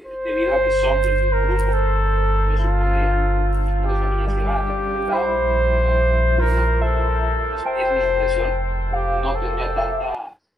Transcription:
0, 0, Header, 1, 4, 480
1, 0, Start_track
1, 0, Tempo, 845070
1, 30, Time_signature, 3, 2, 24, 8
1, 5763, End_track
2, 0, Start_track
2, 0, Title_t, "Clean electric guitar"
2, 0, Program_c, 0, 27
2, 1710, Note_on_c, 0, 62, 46
2, 2427, Note_on_c, 0, 55, 62
2, 2668, Note_on_c, 0, 74, 39
2, 2910, Note_on_c, 0, 64, 59
2, 3251, Note_off_c, 0, 62, 0
2, 3625, Note_on_c, 0, 65, 65
2, 3726, Note_off_c, 0, 64, 0
2, 3871, Note_on_c, 0, 76, 51
2, 3970, Note_off_c, 0, 55, 0
2, 4083, Note_off_c, 0, 65, 0
2, 4210, Note_off_c, 0, 74, 0
2, 4347, Note_on_c, 0, 79, 60
2, 5070, Note_on_c, 0, 77, 56
2, 5164, Note_off_c, 0, 79, 0
2, 5412, Note_off_c, 0, 76, 0
2, 5549, Note_on_c, 0, 76, 46
2, 5646, Note_off_c, 0, 77, 0
2, 5763, Note_off_c, 0, 76, 0
2, 5763, End_track
3, 0, Start_track
3, 0, Title_t, "Flugelhorn"
3, 0, Program_c, 1, 56
3, 32, Note_on_c, 1, 72, 88
3, 755, Note_on_c, 1, 70, 78
3, 764, Note_off_c, 1, 72, 0
3, 986, Note_on_c, 1, 69, 81
3, 994, Note_off_c, 1, 70, 0
3, 1467, Note_off_c, 1, 69, 0
3, 1472, Note_on_c, 1, 65, 87
3, 2015, Note_off_c, 1, 65, 0
3, 2189, Note_on_c, 1, 67, 77
3, 2412, Note_off_c, 1, 67, 0
3, 2433, Note_on_c, 1, 67, 74
3, 2916, Note_on_c, 1, 72, 89
3, 2924, Note_off_c, 1, 67, 0
3, 3640, Note_on_c, 1, 70, 79
3, 3648, Note_off_c, 1, 72, 0
3, 3878, Note_on_c, 1, 69, 77
3, 3887, Note_off_c, 1, 70, 0
3, 4348, Note_off_c, 1, 69, 0
3, 4351, Note_on_c, 1, 72, 91
3, 4894, Note_off_c, 1, 72, 0
3, 5076, Note_on_c, 1, 67, 73
3, 5312, Note_on_c, 1, 69, 67
3, 5321, Note_off_c, 1, 67, 0
3, 5671, Note_off_c, 1, 69, 0
3, 5763, End_track
4, 0, Start_track
4, 0, Title_t, "Sub bass"
4, 0, Program_c, 2, 38
4, 30, Note_on_c, 2, 31, 84
4, 2886, Note_off_c, 2, 31, 0
4, 2905, Note_on_c, 2, 34, 79
4, 4323, Note_off_c, 2, 34, 0
4, 4348, Note_on_c, 2, 29, 80
4, 5763, Note_off_c, 2, 29, 0
4, 5763, End_track
0, 0, End_of_file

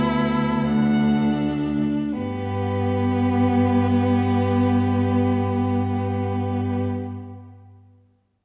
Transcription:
0, 0, Header, 1, 5, 480
1, 0, Start_track
1, 0, Key_signature, 1, "major"
1, 0, Tempo, 500000
1, 8102, End_track
2, 0, Start_track
2, 0, Title_t, "Violin"
2, 0, Program_c, 0, 40
2, 0, Note_on_c, 0, 69, 40
2, 618, Note_on_c, 0, 78, 42
2, 633, Note_off_c, 0, 69, 0
2, 1342, Note_off_c, 0, 78, 0
2, 2104, Note_on_c, 0, 67, 39
2, 6582, Note_off_c, 0, 67, 0
2, 8102, End_track
3, 0, Start_track
3, 0, Title_t, "Violin"
3, 0, Program_c, 1, 40
3, 0, Note_on_c, 1, 64, 59
3, 637, Note_on_c, 1, 62, 48
3, 651, Note_off_c, 1, 64, 0
3, 2091, Note_off_c, 1, 62, 0
3, 2097, Note_on_c, 1, 59, 52
3, 6575, Note_off_c, 1, 59, 0
3, 8102, End_track
4, 0, Start_track
4, 0, Title_t, "Viola"
4, 0, Program_c, 2, 41
4, 0, Note_on_c, 2, 59, 38
4, 633, Note_on_c, 2, 57, 43
4, 648, Note_off_c, 2, 59, 0
4, 1763, Note_off_c, 2, 57, 0
4, 2084, Note_on_c, 2, 59, 51
4, 6562, Note_off_c, 2, 59, 0
4, 8102, End_track
5, 0, Start_track
5, 0, Title_t, "Cello"
5, 0, Program_c, 3, 42
5, 0, Note_on_c, 3, 38, 52
5, 1731, Note_off_c, 3, 38, 0
5, 2095, Note_on_c, 3, 43, 44
5, 6573, Note_off_c, 3, 43, 0
5, 8102, End_track
0, 0, End_of_file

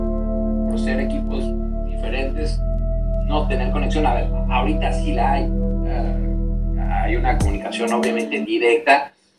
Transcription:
0, 0, Header, 1, 4, 480
1, 0, Start_track
1, 0, Tempo, 500000
1, 8117, End_track
2, 0, Start_track
2, 0, Title_t, "Ambient pad"
2, 0, Program_c, 0, 92
2, 0, Note_on_c, 0, 57, 78
2, 0, Note_on_c, 0, 62, 93
2, 0, Note_on_c, 0, 65, 78
2, 0, Note_on_c, 0, 72, 68
2, 0, Note_on_c, 0, 76, 73
2, 2311, Note_off_c, 0, 65, 0
2, 2312, Note_off_c, 0, 72, 0
2, 2313, Note_off_c, 0, 57, 0
2, 2314, Note_on_c, 0, 55, 78
2, 3248, Note_on_c, 0, 64, 84
2, 3467, Note_on_c, 0, 71, 75
2, 7109, Note_on_c, 0, 57, 82
2, 7110, Note_off_c, 0, 71, 0
2, 7111, Note_off_c, 0, 62, 0
2, 7112, Note_off_c, 0, 55, 0
2, 7112, Note_off_c, 0, 64, 0
2, 7267, Note_on_c, 0, 62, 85
2, 7924, Note_on_c, 0, 65, 76
2, 8029, Note_on_c, 0, 72, 93
2, 8117, Note_off_c, 0, 57, 0
2, 8117, Note_off_c, 0, 62, 0
2, 8117, Note_off_c, 0, 65, 0
2, 8117, Note_off_c, 0, 72, 0
2, 8117, Note_off_c, 0, 76, 0
2, 8117, End_track
3, 0, Start_track
3, 0, Title_t, "Sub bass"
3, 0, Program_c, 1, 38
3, 0, Note_on_c, 1, 26, 87
3, 2282, Note_off_c, 1, 26, 0
3, 2307, Note_on_c, 1, 28, 81
3, 7080, Note_off_c, 1, 28, 0
3, 7107, Note_on_c, 1, 26, 104
3, 7243, Note_off_c, 1, 26, 0
3, 8117, End_track
4, 0, Start_track
4, 0, Title_t, "Drums"
4, 7109, Note_on_c, 9, 36, 113
4, 7110, Note_on_c, 9, 82, 52
4, 7205, Note_off_c, 9, 36, 0
4, 7206, Note_off_c, 9, 82, 0
4, 7564, Note_on_c, 9, 82, 42
4, 7660, Note_off_c, 9, 82, 0
4, 7713, Note_on_c, 9, 26, 78
4, 7713, Note_on_c, 9, 82, 56
4, 7809, Note_off_c, 9, 26, 0
4, 7809, Note_off_c, 9, 82, 0
4, 7866, Note_on_c, 9, 82, 31
4, 7962, Note_off_c, 9, 82, 0
4, 8117, End_track
0, 0, End_of_file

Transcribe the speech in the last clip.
Por ser equipos diferentes no tener conexión. A ver, ahorita sí la hay. hay una comunicación obviamente directa